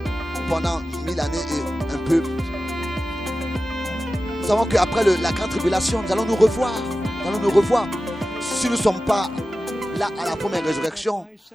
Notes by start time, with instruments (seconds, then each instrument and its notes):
0.05 detuned saw bass D2, ambient pad F3 A3 D4 C5 D5, felt piano D4, viola F4, synth arpeggio sound C5, kick, shaker
0.20 synth arpeggio sound D5
0.34 felt piano C4, synth arpeggio sound F5, shaker
0.49 synth arpeggio sound A5, shaker
0.64 kick, shaker
0.93 felt piano F4, synth arpeggio sound C6, shaker
1.08 synth arpeggio sound C5, shaker
1.22 felt piano D4, viola E4, synth arpeggio sound F5, kick, shaker
1.37 synth arpeggio sound D5
1.51 felt piano C4, shaker
1.66 synth arpeggio sound C5, shaker
1.80 felt piano D4, viola G4, synth arpeggio sound D5, kick, shaker
1.95 synth arpeggio sound F5
2.09 felt piano C4, synth arpeggio sound C5, shaker
2.24 synth arpeggio sound C6, shaker
2.39 viola F4, synth arpeggio sound C5, kick, shaker
2.54 synth arpeggio sound D5
2.67 felt piano F4, synth arpeggio sound F5, shaker
2.83 synth arpeggio sound A5, shaker
2.97 felt piano D4, kick, shaker
3.26 felt piano C4, synth arpeggio sound C6, shaker
3.41 synth arpeggio sound C5, shaker
3.55 felt piano D4, viola C5, synth arpeggio sound F5, kick, shaker
3.70 synth arpeggio sound D5
3.85 felt piano C4, shaker
3.99 synth arpeggio sound C5, shaker
4.07 viola B4
4.13 viola A4, synth arpeggio sound D5, kick, shaker
4.29 synth arpeggio sound F5
4.43 felt piano F4, synth arpeggio sound C5, shaker
4.58 synth arpeggio sound C6, shaker
4.71 felt piano D4, viola F4, synth arpeggio sound C5, ambient pad E5, kick, shaker
4.87 synth arpeggio sound D5
5.01 felt piano C4, synth arpeggio sound F5, shaker
5.16 synth arpeggio sound A5, shaker
5.30 felt piano D4, kick, shaker
5.59 felt piano C4, viola D4, synth arpeggio sound C6, shaker
5.75 synth arpeggio sound C5, shaker
5.88 viola E4, synth arpeggio sound F5, kick, shaker
6.03 synth arpeggio sound D5
6.18 felt piano F4, shaker
6.33 synth arpeggio sound C5, shaker
6.46 felt piano D4, viola G4, synth arpeggio sound D5, kick, shaker
6.62 synth arpeggio sound F5
6.76 felt piano C4, synth arpeggio sound C5, shaker
6.91 synth arpeggio sound C6, shaker
7.04 felt piano D4, viola F4, synth arpeggio sound C5, kick, shaker
7.20 synth arpeggio sound D5
7.33 felt piano C4, viola E4, synth arpeggio sound F5, shaker
7.49 synth arpeggio sound A5, shaker
7.63 kick, shaker
7.92 viola D4, felt piano F4, synth arpeggio sound C6, shaker
8.07 synth arpeggio sound C5, shaker
8.21 felt piano D4, viola F4, synth arpeggio sound F5, kick, shaker
8.36 synth arpeggio sound D5
8.51 felt piano C4, shaker
8.65 synth arpeggio sound D5, shaker
8.79 felt piano D4, synth arpeggio sound C6, kick, shaker
8.94 synth arpeggio sound C5
9.09 felt piano C4, synth arpeggio sound F5, shaker
9.24 synth arpeggio sound A5, shaker
9.38 detuned saw bass D2, ambient pad G3 E4 B4, felt piano E4, viola G4, synth arpeggio sound B4, kick, shaker
9.53 synth arpeggio sound E5
9.67 felt piano B3, synth arpeggio sound G5, shaker
9.82 synth arpeggio sound B5, shaker
9.96 kick, shaker
10.25 felt piano G4, viola A4, synth arpeggio sound E6, shaker
10.40 synth arpeggio sound B4, shaker
10.54 felt piano E4, viola B4, synth arpeggio sound G5, kick, shaker
10.69 synth arpeggio sound E5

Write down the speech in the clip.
pendant mille années, un peu, Nous savons qu'après la grande tribulation, nous allons nous revoir. Nous allons nous revoir. Si nous ne sommes pas là à la première résurrection,